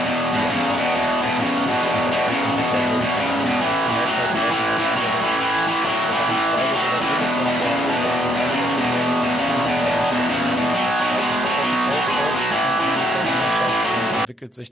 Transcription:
X:1
M:4/4
L:1/8
Q:"Swing" 1/4=135
K:A
V:1 name="Distorted electric guitar" clef=bass
[E,,B,,] [E,,B,,] [E,,C,] [E,,B,,] [E,,B,,] [E,,B,,] [E,,C,] [E,,B,,] | [E,,B,,] [E,,B,,] [E,,C,] [E,,B,,] [E,,B,,] [E,,B,,] [E,,C,] [E,,B,,] | [A,,E,] [A,,E,] [A,,F,] [A,,E,] [A,,E,] [A,,E,] [A,,F,] [A,,E,] | [A,,E,] [A,,E,] [A,,F,] [A,,E,] [A,,E,] [A,,E,] [A,,F,] [A,,E,] |
[E,,B,,] [E,,B,,] [E,,C,] [E,,B,,] [E,,B,,] [E,,B,,] [E,,C,] [E,,B,,] | [E,,B,,] [E,,B,,] [E,,C,] [E,,B,,] [E,,B,,] [E,,B,,] [E,,C,] [E,,B,,] | [B,,F,] [B,,F,] [B,,G,] [B,,F,] [B,,F,] [B,,F,] [B,,G,] [B,,F,] | [A,,E,] [A,,E,] [A,,F,] [A,,E,] [A,,E,] [A,,E,] [A,,F,] [A,,E,] |]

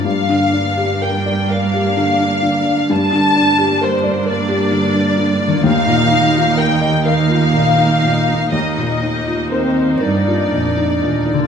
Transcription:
X:1
M:6/8
L:1/16
Q:3/8=42
K:Eblyd
V:1 name="Violin section"
f4 g2 f6 | a4 c2 d6 | f4 g2 f6 | e4 c2 d6 |]
V:2 name="Felt piano"
G,, D, D G B d B G D, D D, D | G,, D, D G B d B G D, D D, D | E,, B,, E F B e B F B,, E B,, E | E,, B,, E F B e B F B,, E B,, E |]
V:3 name="French horn section"
z12 | z12 | z12 | z4 C2 D6 |]
V:4 name="Harp"
[G,,B,Dd]12- | [G,,B,Dd]12 | [E,B,EF]12- | [E,B,EF]12 |]
V:5 name="Viola section"
[B,D]12 | [B,D]12 | [B,E]6 [B,E]6 | [B,E]12 |]
V:6 name="Cello section" clef=bass
G,,12 | G,,12 | E,,12 | E,,6 G,,2 F,,2 E,,2 |]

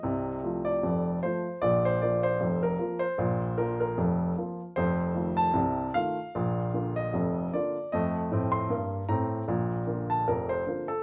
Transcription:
X:1
M:2/4
L:1/16
Q:"Swing 16ths" 1/4=76
K:Bb
V:1 name="Grand piano"
e3 d3 c2 | d c d c2 B2 c- | c2 B B z4 | c3 a3 f2- |
f3 e3 d2 | e3 c'3 b2- | b3 a B c2 A |]
V:2 name="Grand piano" clef=bass
[C,,C,]2 [F,A,F]2 [F,,,F,,]2 [F,A,F]2 | [B,,,B,,]2 [F,B,F]2 [F,,,F,,]2 [F,B,F]2 | [B,,,B,,]2 [F,B,F]2 [F,,,F,,]2 [F,B,F]2 | [F,,,F,,]2 [E,A,F]2 [C,,C,]2 [E,A,F]2 |
[B,,,B,,]2 [D,B,F]2 [F,,,F,,]2 [D,B,F]2 | [F,,A,]2 [A,,C]2 [G,,B,]2 [A,,C]2 | [B,,,B,,]2 [D,B,F]2 [F,,,F,,]2 [D,B,F]2 |]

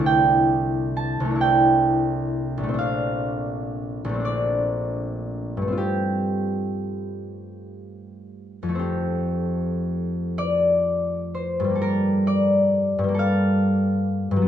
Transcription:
X:1
M:6/8
L:1/8
Q:3/8=41
K:F
V:1 name="Harp"
[dg]2 a g3 | f3 d3 | G6- | G3 d2 c |
B d2 f3 |]
V:2 name="Harp"
[C,,A,CDE]3 [C,,A,DE]3 | [B,,,A,CD]3 [B,,,A,CD]3 | [G,,A,CF]6 | [F,,A,CG]6 |
[G,,G,B,A]3 [G,,G,B,A]3 |]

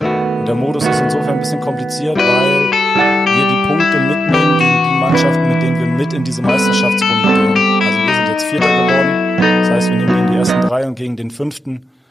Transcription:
X:1
M:4/4
L:1/16
Q:"Swing 16ths" 1/4=112
K:Em
V:1 name="Clean electric guitar"
z16 | B4 A4 G4 E4 | G2 F4 E8 z2 | B4 A4 G2 E2 ^D4 |
F2 E4 ^D8 z2 |]
V:2 name="Hollow-body jazz guitar"
[^D,A,B,F]6 [D,A,B,F]8- [D,A,B,F]2 | [G,EFd]6 [G,Edf]8- [G,Edf]2 | [E,CDB]6 [E,CDB]8- [E,CDB]2 | [G,B,CA]6 [G,B,CA]8 z2 |
[F,B,A^d]6 [F,B,^DA]4- [F,B,DA] [F,B,DF]3 [F,B,Dd]2 |]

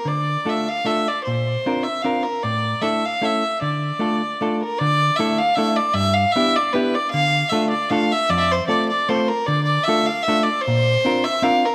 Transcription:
X:1
M:3/4
L:1/16
Q:"Swing" 1/4=153
K:Dm
V:1 name="Violin"
d4 e2 f2 e2 d2 | c6 e2 f2 B2 | d4 e2 f2 e4 | d8- d2 B2 |
d4 e2 f2 e2 d2 | e2 f2 e2 d2 =B2 d2 | f4 e2 d2 f2 e2 | d/2 e/2 d c2 d2 d2 c2 B2 |
d2 d2 e2 f2 e2 d2 | c6 e2 f2 B2 |]
V:2 name="Hollow-body jazz guitar"
D,4 [A,DFA]2 z2 [A,DFA]2 z2 | B,,4 [CDFB]2 z2 [CDFB]2 z2 | A,,4 [A,DEA]2 z2 [A,^CEA]2 z2 | D,4 [A,DFA]2 z2 [A,DFA]2 z2 |
D,4 [A,DEA]2 z2 [A,DEA]2 z2 | G,,4 [=B,DEG]2 z2 [B,DEG]2 z2 | D,4 [A,DFA]2 z2 [A,DFA]2 z2 | F,,4 [A,CFA]2 z2 [A,CFA]2 z2 |
D,4 [A,DFA]2 z2 [A,DFA]2 z2 | B,,4 [CDFB]2 z2 [CDFB]2 z2 |]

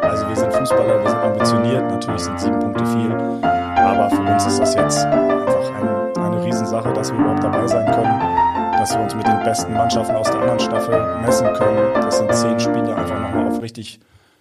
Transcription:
X:1
M:2/4
L:1/16
Q:1/4=88
K:F
V:1 name="Upright piano"
_e2 c e c c d c | d8 | z4 f2 g f- | f f2 e d f e d |
c8- | c4 d e f g | a b a g f2 g f- | f f2 e d c2 d |
_e2 c e c c d c | d8 |]
V:2 name="Upright piano"
F,,2 [A,CF]2 C,,2 [A,CF]2 | B,,2 [B,DF]2 F,,2 [B,DF]2 | B,,2 [B,_DF]2 F,,2 [B,DF]2 | G,,2 [=B,DG]2 D,,2 [B,DG]2 |
C,2 [A,CF]2 F,2 [A,CF]2 | [C,,C,]2 [G,,,G,,]2 [G,CE]2 [C,,C,]2 | F,,2 [A,CF]2 C,,2 [A,CF]2 | F,,2 [A,CF]2 C,,2 [A,CF]2 |
F,,2 [A,CF]2 C,,2 [A,CF]2 | B,,2 [B,DF]2 F,,2 [B,DF]2 |]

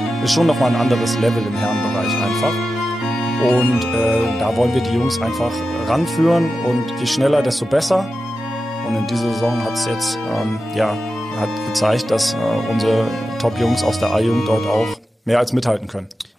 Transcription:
X:1
M:6/8
L:1/16
Q:3/8=81
K:Bbm
V:1 name="Violin"
f8- f2 z2 | =a4 e'2 d'4 c'2 | b4 f'2 e'4 f2 | g4 d'2 c'2 =a4 |
b8- b2 e2 | f4 c'2 b4 a2 | =g8- g2 =e2 | f4 c'2 =a4 g2 |
f8- f2 z2 | [K:Ebm] g4 e'2 d'4 c'2 |]
V:2 name="Violin"
F12 | F12 | F6 =A6 | B6 c6 |
B8- B2 z2 | z6 d6 | =d6 c2 B2 =G2 | =A6 c6 |
d6 B2 c2 d2 | [K:Ebm] e6 B6 |]
V:3 name="Viola"
D12 | C6 F6 | D6 C6 | B,6 E6 |
D6 D2 E2 D2 | D6 D3 D3 | =E12 | E6 E6 |
D12 | [K:Ebm] E2 E2 E2 E2 E2 E2 |]
V:4 name="Cello" clef=bass
B,,12 | =A,,12 | B,,6 F,,6 | G,,6 F,,6 |
B,,8- B,,2 z2 | B,,12- | B,,12 | =A,,12 |
B,,12 | [K:Ebm] G,,6 A,,6 |]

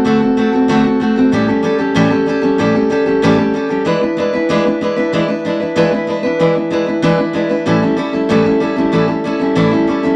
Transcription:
X:1
M:4/4
L:1/8
Q:1/4=189
K:Amix
V:1 name="Steel-string acoustic guitar"
[D,A,=CFA] [CFA] [A,CFA] [CFA] [D,A,CFA] [CFA] [A,CFA] [CFA] | [A,,E,G,CGA] [G,CGA] [G,CGA] [G,CGA] [A,,E,G,CGA] [G,CGA] [G,CGA] [G,CGA] | [A,,E,G,CGA] [G,CGA] [G,CGA] [G,CGA] [A,,E,G,CGA] [G,CGA] [G,CGA] [G,CGA] | [E,^G,DEB] [DEB] [G,DEB] [DEB] [E,G,DEB] [DEB] [G,DEB] [DEB] |
[E,^G,DEB] [DEB] [G,DEB] [DEB] [E,G,DEB] [DEB] [G,DEB] [DEB] | [E,^G,DEB] [DEB] [G,DEB] [DEB] [E,G,DEB] [DEB] [G,DEB] [DEB] | [A,,E,G,CEA] [G,CEA] [G,CEA] [G,CEA] [A,,E,G,CEA] [G,CEA] [G,CEA] [G,CEA] | [A,,E,G,CEA] [G,CEA] [G,CEA] [G,CEA] [A,,E,G,CEA] [G,CEA] [G,CEA] [G,CEA] |]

